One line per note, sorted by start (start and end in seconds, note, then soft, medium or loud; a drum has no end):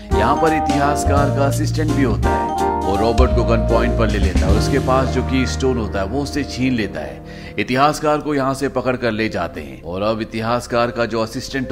0.11 1.00 D#2 medium
0.11 0.32 G3 medium
0.11 0.32 A#3 medium
0.11 0.33 D4 medium
0.11 0.33 F4 medium
0.11 0.21 G4 medium
0.11 0.23 A#5 medium
0.11 kick soft
0.11 open hi-hat soft
0.34 0.67 D#4 medium
0.34 0.72 G5 loud
0.46 closed hi-hat soft
0.68 1.02 D4 medium
0.68 1.06 F5 medium
0.68 snare medium
0.68 ride medium
0.82 1.03 G3 medium
0.82 1.03 A#3 medium
0.82 1.03 D4 medium
0.82 1.03 F4 medium
1.04 1.16 F2 medium
1.04 1.16 C4 medium
1.04 1.18 D#5 medium
1.17 2.19 A#1 medium
1.17 1.50 A#3 medium
1.17 1.51 D5 medium
1.17 kick soft
1.17 open hi-hat soft
1.52 closed hi-hat soft
1.75 open hi-hat soft
1.88 2.09 G#3 soft
1.88 2.09 C4 soft
1.88 2.09 D4 soft
1.88 2.09 F4 medium
1.88 snare soft
1.88 open hi-hat soft
2.11 kick medium
2.23 3.14 D#2 medium
2.23 2.44 G3 medium
2.23 2.44 A#3 medium
2.23 2.44 D4 medium
2.23 2.44 F4 medium
2.23 2.45 G4 medium
2.23 2.45 A#5 medium
2.23 kick soft
2.23 open hi-hat soft
2.47 2.55 D#4 medium
2.47 2.56 G5 medium
2.56 2.59 F4 medium
2.56 2.70 G4 medium
2.56 2.59 A5 medium
2.56 closed hi-hat soft
2.60 2.80 G3 medium
2.60 2.80 A#3 medium
2.60 2.80 D4 medium
2.60 2.80 F4 medium
2.60 2.70 A#5 loud
2.81 2.94 D#4 medium
2.81 2.95 G5 medium
2.81 open hi-hat soft
2.94 3.17 D4 medium
2.94 3.20 F5 medium
2.94 open hi-hat soft
3.18 3.30 D2 medium
3.18 4.04 A#3 medium
3.18 4.05 D#5 medium
3.18 kick medium
3.18 ride medium
3.30 4.17 A#1 medium
3.69 3.92 G3 medium
3.69 3.92 A#3 medium
3.69 3.92 D4 medium
3.69 3.92 F4 medium
3.69 open hi-hat soft
4.08 snare soft
4.21 4.34 D#2 medium
4.21 snare medium
4.34 4.48 D2 medium
4.34 snare medium
4.44 8.17 D#2 medium
4.44 8.20 D#3 medium
4.49 8.18 D#2 medium
4.49 8.23 G3 medium
4.49 kick loud
4.49 floor tom medium
4.49 open hi-hat medium
4.53 8.27 D4 medium
4.53 8.29 F4 medium
4.91 8.45 A#4 soft
4.99 8.49 D5 soft
5.07 8.53 F5 soft
5.16 8.57 A#5 soft
5.26 8.62 D6 soft
5.37 8.68 F6 soft
5.48 8.73 A#6 soft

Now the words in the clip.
यहाँ पर इतिहासकार का असिस्टेंट भी होता है। वो रॉबर्ट को गन पॉइंट पर ले लेता है और उसके पास जो की स्टोन होता है, वो उसे छीन लेता है। इतिहासकार को यहाँ से पकड़ कर ले जाते हैं और अब इतिहासकार का जो असिस्टेंट